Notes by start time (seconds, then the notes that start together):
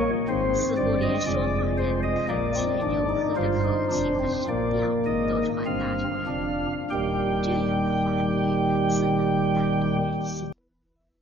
Already playing: C#5
0.28 G#1 G#2 C4 C5
0.77 G1 G2 D5
1.02 D#5
1.26 F1 F2 G#3 D5
1.78 C5
2.03 D#5
2.29 A#1 A#2 A#3 D5
2.56 C4
2.82 G#1 G#2 D4
3.10 D#4
3.36 G1 G2 F4 C5
3.64 D#4
3.91 F1 F2 D4
4.19 C4
4.48 A#1 A#2 A#3 D5
5.06 G#1 G#2 D#5
5.66 G1 G2 C4 F5
6.27 F1 F2 D4
6.90 D#1 D#2 D#3 G3 G4 G5